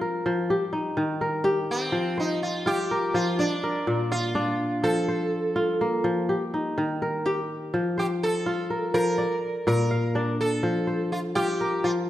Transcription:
Already playing: F3 D4 F4 C5
0.01 A#4
0.26 F3
0.50 G4
0.73 D#4
0.97 D#3
1.21 A#4
1.44 G4
1.71 C4
1.92 F3
2.18 D#4 C5
2.43 F4
2.66 F4 G4
2.91 A#4
3.14 F3 F4
3.39 D4 D5
3.64 A#4
3.87 A#2
4.12 F4 F5
4.35 D4 D5
4.83 F3 A4
5.08 C5
5.56 F4
5.81 A#3
6.04 F3
6.29 G4
6.54 D#4
6.78 D#3
7.02 A#4
7.26 G4
7.74 F3
7.98 G4 C5
8.23 A4
8.46 F4
8.70 A#4
8.94 F3 A#4
9.18 D5
9.67 A#2 A#4
9.91 F5
10.15 D4 D5
10.41 A4
10.63 F3
10.87 C5
11.12 F4
11.35 F4 G4
11.61 A#4
11.84 F3 F4

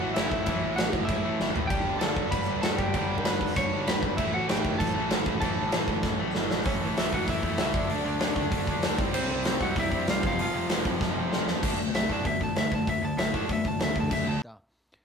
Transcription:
Already playing: A2 E3 A3 F#4 F#5
0.00 A1 A2 E3 A3
0.14 G1 A2 E3 E4 E5, snare, crash
0.19 A3
0.29 A1 E4 E5, kick
0.44 A1 A2 E3 E4 E5, kick, crash
0.50 A3
0.62 A1
0.76 A1 F#4 F#5, snare, crash
0.93 G1, kick
1.05 E4 E5, kick, crash
1.09 A1
1.24 A1 A2 E3 A3
1.40 G1 A2 E3 A3, snare
1.55 A1, floor tom
1.67 G1 G2 G4 G5, kick, crash
1.72 D3 G3
1.85 G1
1.99 G1 A4 A5, snare, crash
2.16 E1, kick
2.31 G1 B4 B5, kick, crash
2.47 G1 G2 D3 G3
2.62 E1 G2 D3 G3 A4 A5, snare, crash
2.76 G1 G4 G5, kick
2.94 G1 G2 D3 G3, kick, crash
3.10 G1
3.25 G1 B4 B5, snare, crash
3.41 E1, kick
3.56 G1 C#5 C#6, kick, crash
3.72 G1 G2 D3 G3
3.87 E1 G2 D3 G3 B4 B5, snare, crash
4.03 G1, kick
4.17 A1 A2 E3 A3 E4 E5, kick, crash
4.33 A1 F#4 F#5
4.48 A1 G4 G5, snare, crash
4.65 G1, kick
4.79 A1 A4 A5, kick, crash
4.95 A1 A2 E3 A3
5.10 G1 A2 E3 A3, snare, crash
5.26 A1, kick
5.41 A1 A2 E3 A3 A4 A5, kick, crash
5.57 A1
5.72 A1, snare, crash
5.87 G1, kick
6.03 A1, kick, snare
6.19 A1 A2 E3 A3
6.34 G1 A2 E3 A3, snare
6.50 A1, snare
6.66 A1 A2 E3 A3 C#4 C#5, kick, open hi-hat
6.81 A1 A2 E3 A3
6.97 A1 A2 E3 A3 E4 E5, snare, open hi-hat
7.12 A1 A2 E3 A3 F#4 F#5, kick
7.28 A1 A2 E3 A3 E4 E5, kick, open hi-hat
7.43 E2 A2 E3 A3, kick
7.58 C#2 A2 E3 A3 E4 E5, snare, open hi-hat
7.74 D2 D3 A3 D4, kick
7.89 D2 D3 A3 D4 D5, open hi-hat
8.04 D2 D3 A3 D4
8.20 D2 D3 A3 D4, snare, open hi-hat
8.36 D2 D3 A3 D4, kick
8.51 D2 D3 A3 D4, kick, open hi-hat
8.67 D2 D3 A3 D4, kick
8.82 D2 D3 A3 D4, snare, open hi-hat
8.98 C2 C3 G3 C4, kick
9.13 C2 C3 G3 C4 C5, crash
9.30 C2 C3 G3 C4
9.45 C2 C3 G3 C4, snare, open hi-hat
9.61 C2 C3 G3 C4 F#4 F#5, kick
9.76 C2 C3 G3 C4 E5, kick, open hi-hat
9.80 E4
9.92 G2 C3 G3 C4, kick
10.07 C2 C3 G3 C4 F4, snare, open hi-hat
10.11 F5
10.23 F1 F2 C3 F3 F4 F5, kick
10.39 F1 F2 C3 F3 F4 F5, open hi-hat
10.54 F1 F2 C3 F3
10.69 F1 F2 C3 F3, snare, open hi-hat
10.85 F1 F2 C3 F3, kick
11.01 F1 F2 C3 F3, kick, snare
11.16 F1 F2 C3 F3
11.33 F1 F2 C3 F3, snare
11.47 E2 F2 C3 F3, snare
11.63 D2 D3 A3 D4, kick, crash
11.78 D2 D3 A3
11.93 B1 D3 A3 E5, snare, open hi-hat
12.10 A2 D3 A3 D4 A5, kick
12.25 B2 D3 A3 E5, kick, open hi-hat
12.40 A1 D3 A3 A5, kick
12.56 D2 D3 A3 E5, snare, open hi-hat
12.72 D2 D3 A3 A5, kick
12.87 D2 D3 A3 E5, kick, open hi-hat
13.01 D2 D3 A3 A5
13.17 B1 D3 A3 E5, snare, open hi-hat
13.34 A2 D3 A3 D4 A5, kick
13.49 B2 D3 A3 E5, kick, open hi-hat
13.65 A1 D3 A3 A5, kick
13.80 D2 D3 A3 E5, snare, open hi-hat
13.96 D2 D3 A3, kick
14.00 A5
14.11 D2 D3 A3 E5, kick, crash
14.27 D2 D3 A3 A5
14.38 D3 A3

